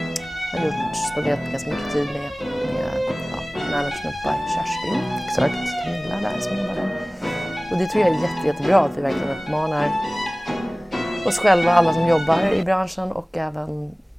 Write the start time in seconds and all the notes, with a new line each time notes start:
Already playing: E5
0.21 F#5
0.54 B1 B2 D#3 G#3 B3 E4 G#5
0.77 A1 A2 C3 E3 A3 E4 A5
1.04 F#5
1.23 E1 E2 C3 E3 A3 E4 E5
1.70 G#1 G#2 D3 G#3 B3 E4 D5
2.07 C#5
2.40 G#1 G#2 D3 G#3 B3 E4 B4
2.62 A1 A2 C3 A3 B3 E4 C5
2.88 C5
3.08 E1 E2 C3 A3 B3 E4 E5
3.54 D2 D3 F#3 A3 F#4 F#5
3.91 G#5
4.23 A1 A2 D3 F#3 A3 F#4 A5
4.45 E2 E3 F#3 B3 F#4
4.71 B5
4.90 B1 B2 E3 F#3 B3 F#4
4.94 G#5
5.37 B1 B2 D#3 F#3 B3 F#4 F#5
5.85 D#5
6.06 F#1 F#2 D#3 F#3 B3 F#4
6.23 A#4
6.29 B1 B2 D#3 F#3 B3 F#4 B4
6.75 F#1 F#2 D#3 F#3 B3 F#4 D#5
7.22 A1 A2 C#3 A3 B3 C#4 E4 A4 B4 F#5
7.57 G#5
7.91 E1 E2 C#3 A3 B3 C#4 E4 A4 B4 A5
8.13 E2 E3 G#3 B3 E4 F#4 G#4 B5
8.17 F#4
8.37 G#5
8.63 B1 B2 E3 G#3 B3 E4 F#4 G#4
8.95 D#2
8.99 E2
9.05 F2 E4 F#4
9.09 F#1 F#2 E3 F#3 A3 C#4 F#4 A4 F#5
9.46 G#5
9.77 C#2 C#3 E3 A3 C#4 E4 F#4 A4 A5
10.00 G#1 G#2 D#3 G#3 B3 F#4 G#4 B5
10.26 G#5
10.46 D#1 D#2 D#3 G#3 B3 F#4 G#4
10.91 A#1 A#2 E3 A#3 C#4 E4 F#4 E5
11.27 F#5
11.60 A#1 A#2 E3 A#3 C#4 E4 F#4 G#5
11.84 B1 B2 D#3 A3 B3 D#4 F#4 A4 A5
12.09 F#5
12.30 F#1 F#2 D#3 A3 B3 D#4 F#4 A4 D#5
12.55 E5